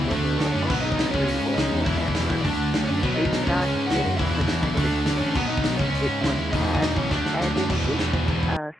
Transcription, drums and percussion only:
0.10 kick, open hi-hat
0.40 snare, open hi-hat
0.70 kick, crash
0.92 kick
0.99 snare, open hi-hat
1.14 kick
1.28 open hi-hat
1.58 snare, open hi-hat
1.86 kick, open hi-hat
2.08 kick
2.15 snare, open hi-hat
2.30 kick
2.45 kick, open hi-hat
2.74 snare, open hi-hat
3.03 kick, crash
3.25 kick
3.33 snare, open hi-hat
3.47 kick
3.62 open hi-hat
3.90 snare, open hi-hat
4.19 kick, open hi-hat
4.41 kick
4.48 snare, open hi-hat
4.63 kick
4.77 kick, open hi-hat
5.06 snare, open hi-hat
5.35 kick, crash
5.57 kick
5.64 snare, open hi-hat
5.79 kick
5.95 open hi-hat
6.24 snare, open hi-hat
6.53 kick, open hi-hat
6.75 kick
6.82 snare, open hi-hat
6.96 kick
7.11 kick, snare
7.26 snare
7.41 snare
7.56 snare
7.70 kick, crash
7.84 kick, crash
7.99 snare, crash
8.13 kick, crash
8.28 kick, crash
8.43 kick, crash

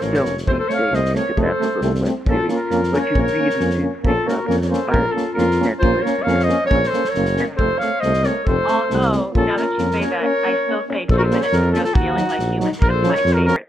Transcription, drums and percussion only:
0.01 snare
0.14 snare
0.25 snare
0.38 snare
0.47 kick
0.70 snare
0.94 snare
1.05 snare
1.15 snare
1.37 kick
1.62 snare
1.81 snare
1.95 snare
2.04 snare
2.26 kick
2.49 snare
2.71 snare
2.83 snare
2.94 snare
3.15 kick
3.27 snare
3.50 snare
3.60 snare
3.70 snare
4.04 kick
4.28 snare
4.50 snare
4.61 snare
4.73 snare
4.94 kick
5.17 snare
5.38 snare
5.51 snare
5.62 snare
5.83 kick
6.06 snare
6.28 snare
6.39 snare
6.49 snare
6.71 kick
6.84 snare
6.93 snare
7.04 snare
7.14 snare
7.25 snare
7.37 snare
7.59 kick
7.81 snare
8.02 snare
8.13 snare
8.24 snare
8.47 kick
8.68 snare
8.90 snare
9.01 snare
9.12 snare
9.35 kick
9.57 snare
9.78 snare
9.91 snare
10.01 snare
11.09 kick
11.31 snare
11.41 snare
11.52 snare
11.74 snare
11.85 snare
11.95 kick
12.17 snare
12.28 snare
12.39 snare
12.60 snare
12.72 snare
12.82 kick
13.03 snare
13.15 snare
13.26 snare
13.48 snare

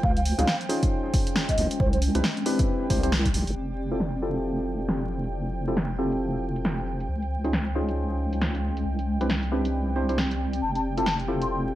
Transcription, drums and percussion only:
0.03 kick
0.17 closed hi-hat
0.25 open hi-hat
0.39 cross-stick, closed hi-hat
0.47 snare
0.61 closed hi-hat
0.70 open hi-hat
0.83 kick, closed hi-hat
1.14 kick, open hi-hat
1.27 closed hi-hat
1.36 snare
1.49 kick, closed hi-hat
1.58 open hi-hat
1.71 closed hi-hat
1.80 kick
1.93 closed hi-hat
2.02 open hi-hat
2.15 cross-stick, closed hi-hat
2.24 snare
2.37 closed hi-hat
2.46 cross-stick, open hi-hat
2.59 kick, closed hi-hat
2.90 kick, open hi-hat
3.03 closed hi-hat
3.12 snare
3.25 kick, closed hi-hat
3.34 open hi-hat
3.47 open hi-hat
3.69 closed hi-hat
3.91 closed hi-hat
4.00 snare
4.13 closed hi-hat
4.36 closed hi-hat
4.80 closed hi-hat
4.88 snare
5.02 closed hi-hat
5.24 closed hi-hat
5.46 closed hi-hat
5.68 closed hi-hat
5.77 snare
5.90 closed hi-hat
6.12 closed hi-hat
6.56 closed hi-hat
6.65 snare
6.78 closed hi-hat
7.00 closed hi-hat
7.22 closed hi-hat
7.44 closed hi-hat
7.53 snare
7.67 closed hi-hat
7.89 closed hi-hat
8.33 closed hi-hat
8.41 snare
8.55 closed hi-hat
8.77 closed hi-hat
8.99 closed hi-hat
9.21 closed hi-hat
9.30 snare
9.43 closed hi-hat
9.65 closed hi-hat
10.09 closed hi-hat
10.18 snare
10.31 closed hi-hat
10.53 closed hi-hat
10.75 closed hi-hat
10.98 closed hi-hat
11.06 snare
11.20 closed hi-hat
11.42 closed hi-hat

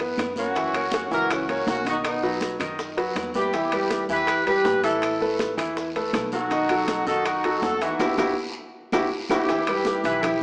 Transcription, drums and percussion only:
0.00 high bongo, high timbale, maracas
0.17 high bongo, low bongo, high conga, high timbale, short guiro, claves, maracas
0.36 high conga, short guiro, maracas
0.55 high bongo, high conga, high timbale, long guiro, maracas
0.73 high conga, high timbale, claves, maracas
0.92 high bongo, high conga, high timbale, short guiro, maracas
1.12 short guiro, maracas
1.30 high bongo, high conga, high timbale, long guiro, claves, maracas
1.48 high conga, high timbale, maracas
1.67 high bongo, low bongo, high conga, low timbale, short guiro, maracas
1.85 high conga, high timbale, short guiro, maracas
2.04 high bongo, high conga, high timbale, long guiro, claves, maracas
2.23 high bongo, high conga, maracas
2.41 high bongo, high conga, high timbale, short guiro, maracas
2.60 high bongo, high conga, high timbale, short guiro, claves, maracas
2.79 high bongo, high conga, long guiro, maracas
2.98 high bongo, high conga, high timbale, maracas
3.16 high bongo, low bongo, high conga, high timbale, short guiro, claves, maracas
3.34 high conga, short guiro, maracas
3.53 high bongo, high conga, high timbale, long guiro, maracas
3.72 high conga, high timbale, claves, maracas
3.90 high bongo, high conga, high timbale, short guiro, maracas
4.09 short guiro, maracas
4.27 high bongo, high conga, high timbale, long guiro, claves, maracas
4.46 high conga, high timbale, maracas
4.65 high bongo, low bongo, high conga, low timbale, short guiro, maracas
4.83 high timbale, short guiro, maracas
5.02 high bongo, high conga, high timbale, long guiro, claves, maracas
5.20 high bongo, high conga, maracas
5.39 high bongo, high conga, high timbale, short guiro, maracas
5.58 high bongo, high conga, high timbale, short guiro, claves, maracas
5.76 high bongo, high conga, long guiro, maracas
5.95 high bongo, high conga, high timbale, maracas
6.13 high bongo, low bongo, high conga, high timbale, low timbale, short guiro, claves, maracas
6.32 high conga, short guiro, maracas
6.50 high bongo, high conga, high timbale, long guiro, maracas
6.69 high conga, high timbale, claves, maracas
6.88 high bongo, high conga, high timbale, short guiro, maracas
7.07 short guiro, maracas
7.25 high bongo, high conga, high timbale, long guiro, claves, maracas
7.44 high conga, high timbale, maracas
7.62 high bongo, low bongo, high conga, low timbale, short guiro, maracas
7.81 high timbale, short guiro, maracas
7.99 high bongo, high conga, high timbale, long guiro, claves, maracas
8.18 high bongo, high conga, high timbale, long guiro, claves, maracas
8.92 high bongo, high conga, high timbale, long guiro, claves, maracas
9.29 high bongo, high conga, high timbale, claves, maracas
9.48 high bongo, high conga, high timbale, long guiro, maracas
9.67 high conga, high timbale, claves
9.85 high bongo, high conga, low timbale, short guiro, maracas
10.04 high bongo, high timbale, short guiro, maracas
10.23 high bongo, high conga, low conga, high timbale, long guiro, claves, maracas

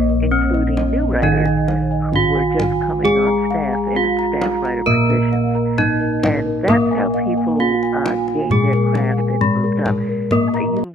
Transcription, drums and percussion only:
0.54 kendang slap
0.77 kendang high
1.23 kendang low
1.45 kendang slap
1.68 kendang slap, kendang high
2.13 kendang low
2.60 kendang slap, kendang high, kendang low
3.05 kendang low
3.51 kendang slap
4.19 kendang slap
4.42 kendang high
4.65 kendang slap
4.87 kendang low
5.10 kendang slap
5.33 kendang slap
5.78 kendang high, kendang low
6.23 kendang slap, kendang high, kendang low
6.68 kendang high, kendang low
7.14 kendang slap
7.83 kendang slap
8.06 kendang high
8.28 kendang slap
8.51 kendang low
8.73 kendang slap
8.95 kendang slap, kendang high
9.41 kendang low
9.86 kendang slap, kendang high, kendang low
10.31 kendang low
10.54 kendang slap
10.77 kendang slap

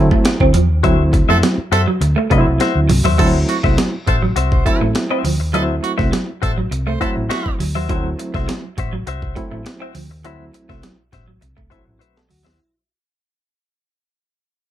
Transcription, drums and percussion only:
0.11 kick
0.25 snare, closed hi-hat
0.40 kick
0.54 closed hi-hat
0.84 kick, closed hi-hat
1.13 kick, closed hi-hat
1.30 snare
1.43 snare, closed hi-hat
1.73 snare, closed hi-hat
2.01 closed hi-hat
2.31 kick, closed hi-hat
2.60 snare, closed hi-hat
2.89 mid tom, open hi-hat
3.06 floor tom
3.19 kick, closed hi-hat, crash
3.49 closed hi-hat
3.64 kick, snare
3.78 snare, closed hi-hat
4.07 kick, closed hi-hat
4.36 closed hi-hat
4.52 kick
4.66 kick, closed hi-hat
4.95 snare, closed hi-hat
5.25 open hi-hat
5.54 closed hi-hat
5.84 closed hi-hat
5.99 kick, snare
6.13 snare, closed hi-hat
6.43 kick, closed hi-hat
6.72 closed hi-hat
7.01 kick, closed hi-hat
7.31 snare, closed hi-hat
7.46 kick
7.60 open hi-hat
7.89 kick, closed hi-hat
8.19 closed hi-hat
8.34 kick, snare
8.49 snare, closed hi-hat
8.78 kick, closed hi-hat
9.07 closed hi-hat
9.22 kick
9.36 kick, closed hi-hat
9.66 snare, closed hi-hat
9.95 open hi-hat
10.25 closed hi-hat
10.54 closed hi-hat
10.70 kick, snare
10.83 snare, closed hi-hat
11.13 kick, snare, closed hi-hat
11.42 closed hi-hat
11.58 kick
11.72 kick, closed hi-hat
12.01 closed hi-hat
12.17 snare
12.31 open hi-hat
12.47 snare

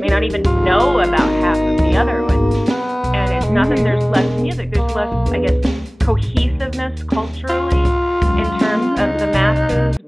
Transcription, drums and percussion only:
0.08 kick, closed hi-hat
0.30 closed hi-hat
0.44 kick, closed hi-hat
0.80 closed hi-hat
1.04 closed hi-hat
1.17 snare, closed hi-hat
1.41 closed hi-hat
1.54 closed hi-hat
1.78 kick, closed hi-hat
1.92 kick, closed hi-hat
2.29 kick, closed hi-hat
2.51 snare, closed hi-hat
2.66 snare, closed hi-hat
2.89 closed hi-hat
3.04 closed hi-hat
3.26 closed hi-hat
3.41 closed hi-hat
3.64 closed hi-hat
3.77 closed hi-hat
4.00 closed hi-hat
4.14 snare, closed hi-hat
4.38 closed hi-hat
4.51 closed hi-hat
4.74 kick, closed hi-hat
4.89 closed hi-hat
5.26 closed hi-hat
5.47 kick, closed hi-hat
5.63 snare, closed hi-hat
5.85 closed hi-hat
6.00 kick, closed hi-hat
6.22 closed hi-hat
6.37 kick, closed hi-hat
6.60 closed hi-hat
6.73 closed hi-hat
6.97 closed hi-hat
7.10 snare, closed hi-hat
7.33 closed hi-hat
7.47 closed hi-hat
7.70 kick, closed hi-hat
7.85 kick, closed hi-hat
8.22 kick, closed hi-hat
8.44 closed hi-hat
8.59 snare, closed hi-hat
8.82 closed hi-hat
8.96 closed hi-hat
9.19 closed hi-hat
9.33 closed hi-hat
9.56 closed hi-hat
9.69 closed hi-hat
9.93 closed hi-hat

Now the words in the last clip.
may Mhm. not even know about half of the other ones. And it's not Mhm. that there's less music. There's less, I guess, cohesiveness culturally in terms Mhm. of the masses.